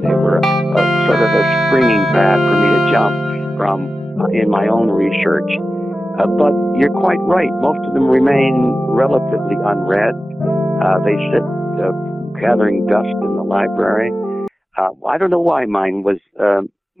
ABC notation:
X:1
M:6/8
L:1/16
Q:3/8=58
K:Gdor
V:1 name="Tenor saxophone"
z2 G2 F2 E4 E2 | F8 z4 | z2 D2 E2 D2 F2 E2 | F4 G2 F4 A2 |
G3 G E2 F4 z2 | E4 D2 F4 z2 | z2 F2 G2 F2 A2 G2 |]
V:2 name="Tine electric piano"
[D,F,A,Gce]12 | [D,A,FGce]12 | [F,G,ABc]12 | [G,B,FAc]12 |
[D,F,A,Gce]12 | [D,F,A,GAe]12 | [G,B,FAc]12 |]